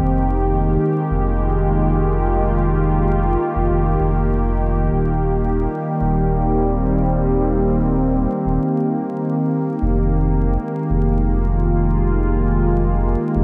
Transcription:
Already playing: analog synth pad D#3 A#3 C4 G4
0.02 sub bass F1
0.41 analog synth pad G#3
1.11 sub bass F1, analog synth pad F4
3.56 sub bass F1
3.70 sub bass F1
4.00 sub bass F1
4.92 sub bass D#1
5.49 analog synth pad G3
6.01 sub bass D#1
6.30 analog synth pad C4
8.46 sub bass D#1
9.82 sub bass F1
10.08 analog synth pad G#3
10.90 sub bass F1
11.19 analog synth pad F4
13.35 sub bass F1

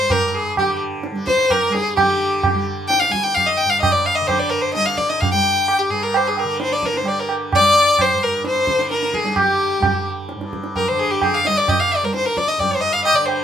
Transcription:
Already playing: tanpura D3 G3, violin C5
0.00 tanpura G2
0.10 violin A#4, tabla na, tabla ge
0.28 violin A#4
0.34 violin G#4
0.56 tanpura D3, violin G4, tabla na, tabla ge
1.03 tabla te
1.12 tanpura G3, tabla te
1.27 violin C5, tabla ke
1.38 tabla te
1.50 violin A#4, tabla na, tabla ge
1.69 tanpura G3, violin G#4
1.75 tabla te
1.96 tanpura D3, violin G4, tabla na, tabla ge
2.43 tabla na, tabla ge
2.53 tanpura G3
2.88 violin G5, tabla te
3.00 violin F5, tabla te
3.09 tanpura G3, violin G#5
3.13 tabla ke
3.23 violin G5, tabla te
3.35 violin F5, tabla tin, tabla ge
3.47 violin D#5
3.58 violin G5
3.65 tanpura G2
3.70 violin F5
3.81 violin D#5, tabla na, tabla ge
3.92 violin D5
4.06 violin F5
4.16 violin D#5
4.21 tanpura D3
4.27 violin C5, tabla na, tabla ge
4.39 violin D5
4.50 violin A#4
4.62 violin C5
4.74 tanpura G3, violin D#5, tabla te
4.86 violin F5, tabla te
4.98 violin D5, tabla ke
5.09 violin D#5, tabla te
5.21 violin F5, tabla tin, tabla ge
5.32 tanpura G3, violin G5
5.68 tabla na
5.79 violin G4
5.90 tanpura G2, violin G#4
6.03 violin A#4
6.14 violin C5, tabla na
6.28 violin G#4
6.37 violin A#4, tabla na
6.45 tanpura D3
6.60 violin C5, tabla te
6.72 violin D5, tabla te
6.83 violin A#4, tabla ke
6.94 violin C5, tabla te
7.02 tanpura G3, tabla tin
7.08 violin D5
7.19 violin A#4
7.29 tabla na
7.53 violin D5, tabla na, tabla ge
7.58 tanpura G3
7.99 violin C5, tabla na, tabla ge
8.13 tanpura G2
8.23 violin A#4
8.44 violin C5, tabla te
8.56 tabla te
8.67 tanpura D3, tabla ke
8.79 tabla te
8.91 violin A#4, tabla te
9.03 tabla te
9.14 violin G#4, tabla ke
9.24 tanpura G3, tabla te
9.32 violin G#4
9.36 violin G4, tabla na, tabla ge
9.80 tanpura G3, tabla na, tabla ge
10.29 tabla te
10.35 tanpura G2
10.41 tabla te
10.53 tabla ke
10.64 tabla te
10.76 violin A#4, tabla tin, tabla ge
10.88 tanpura D3, violin C5
10.99 violin G#4
11.11 violin G4
11.22 violin G#4, tabla na, tabla ge
11.34 violin F5
11.45 tanpura G3, violin D#5, tabla te
11.57 violin D5
11.68 violin D#5, tabla na, tabla ge
11.80 violin F5
11.92 violin D5
12.03 tanpura G3, violin A#4
12.14 violin C5, tabla te
12.25 violin A#4, tabla te
12.37 violin D5, tabla ke
12.48 violin D#5, tabla te
12.58 tanpura G2, violin D5, tabla tin, tabla ge
12.71 violin C5
12.81 violin D#5
12.93 violin F5
13.04 violin D#5, tabla na
13.13 tanpura D3, violin D5
13.26 violin C5, tabla na

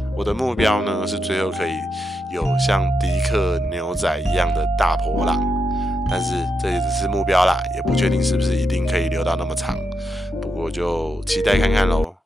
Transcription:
Already playing: upright bass C2, grand piano G#3 C4 D#4 E4 A#4 C5 D#5, vibraphone D#5
0.12 grand piano C5
0.29 upright bass F#2
0.57 upright bass F2, grand piano G#3 C4 D#4 G4 A#4, vibraphone D#5
1.52 vibraphone G5
2.41 upright bass C2, vibraphone F5
3.08 vibraphone D#5
3.64 upright bass D#2
3.94 upright bass D2
4.25 upright bass G1, vibraphone F5
5.13 grand piano G3 B3 D4 F4
5.18 grand piano B4, vibraphone G#5
6.06 upright bass B1, vibraphone G5
6.71 vibraphone F5
7.85 upright bass C2, grand piano G3 A#3 C4 D#4
7.90 grand piano A#4, vibraphone C5
8.85 vibraphone D#5
9.69 upright bass G1
9.75 vibraphone D5
10.32 grand piano D4 F4 C5
11.29 vibraphone A#4
11.49 grand piano G3 A#3
11.53 upright bass E1, grand piano D4 E4
11.60 grand piano A#4

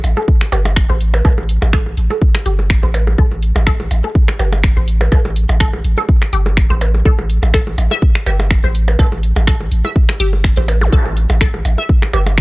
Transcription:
0.04 sub bass A1, closed hi-hat, percussion blips
0.17 synth arpeggio sound A4, percussion blips
0.28 kick
0.41 finger snap, percussion blips
0.52 sub bass G1, synth arpeggio sound G4, closed hi-hat, percussion blips
0.65 percussion blips
0.76 finger snap, kick
0.90 sub bass A1, synth arpeggio sound C5, percussion blips
1.01 closed hi-hat
1.14 percussion blips
1.25 sub bass A1, synth arpeggio sound A4, kick, percussion blips
1.38 percussion blips
1.49 closed hi-hat
1.62 sub bass A1, percussion blips
1.73 synth arpeggio sound A4, finger snap, kick
1.86 percussion blips
1.97 sub bass A1, closed hi-hat
2.11 synth arpeggio sound A4, percussion blips
2.22 kick
2.35 finger snap, percussion blips
2.46 sub bass G1, synth arpeggio sound G4, closed hi-hat
2.59 percussion blips
2.70 finger snap, kick
2.83 sub bass A1, synth arpeggio sound C5, percussion blips
2.94 closed hi-hat, percussion blips
3.07 percussion blips
3.18 sub bass A1, synth arpeggio sound A4, kick
3.32 percussion blips
3.43 closed hi-hat
3.56 sub bass A1, percussion blips
3.67 synth arpeggio sound A4, finger snap, kick
3.80 percussion blips
3.91 sub bass A1, closed hi-hat, percussion blips
4.04 synth arpeggio sound A4, percussion blips
4.15 kick
4.28 finger snap, percussion blips
4.39 sub bass G1, synth arpeggio sound G4, closed hi-hat, percussion blips
4.53 percussion blips
4.64 finger snap, kick
4.77 sub bass A1, synth arpeggio sound C5, percussion blips
4.88 closed hi-hat
5.01 percussion blips
5.12 sub bass A1, synth arpeggio sound A4, kick, percussion blips
5.25 closed hi-hat, percussion blips
5.36 closed hi-hat
5.49 sub bass A1, percussion blips
5.60 synth arpeggio sound A4, finger snap, kick
5.73 percussion blips
5.84 sub bass A1, closed hi-hat
5.98 synth arpeggio sound A4, percussion blips
6.09 kick
6.22 finger snap, percussion blips
6.33 sub bass G1, synth arpeggio sound G4, closed hi-hat
6.46 percussion blips
6.57 finger snap, kick
6.70 sub bass A1, synth arpeggio sound C5, percussion blips
6.81 closed hi-hat, percussion blips
6.94 percussion blips
7.05 sub bass A1, synth arpeggio sound A4, kick
7.19 percussion blips
7.30 closed hi-hat
7.43 sub bass A1, percussion blips
7.54 synth arpeggio sound A4, finger snap, kick
7.67 percussion blips
7.78 sub bass A1, closed hi-hat, percussion blips
7.91 synth arpeggio sound E5, percussion blips
8.02 kick
8.15 finger snap, percussion blips
8.26 sub bass G1, synth arpeggio sound G4, closed hi-hat, percussion blips
8.40 percussion blips
8.51 finger snap, kick
8.64 sub bass A1, synth arpeggio sound C5, percussion blips
8.75 closed hi-hat
8.88 percussion blips
8.99 sub bass A1, synth arpeggio sound A4, kick, percussion blips
9.12 percussion blips
9.23 closed hi-hat
9.36 sub bass A1, percussion blips
9.47 synth arpeggio sound A4, finger snap, kick
9.61 percussion blips
9.72 sub bass A1, closed hi-hat
9.85 synth arpeggio sound E5, percussion blips
9.96 kick
10.09 finger snap, percussion blips
10.20 sub bass G1, synth arpeggio sound G4, closed hi-hat
10.33 percussion blips
10.44 finger snap, kick
10.57 sub bass A1, synth arpeggio sound C5, percussion blips
10.68 closed hi-hat, percussion blips
10.81 zap, percussion blips
10.93 sub bass A1, synth arpeggio sound A4, kick
11.06 percussion blips
11.17 closed hi-hat
11.30 sub bass A1, percussion blips
11.41 synth arpeggio sound A4, finger snap, kick
11.54 percussion blips
11.65 sub bass A1, closed hi-hat, percussion blips
11.78 synth arpeggio sound E5, percussion blips
11.89 kick
12.02 finger snap, percussion blips
12.13 sub bass G1, synth arpeggio sound G4, closed hi-hat, percussion blips
12.27 percussion blips

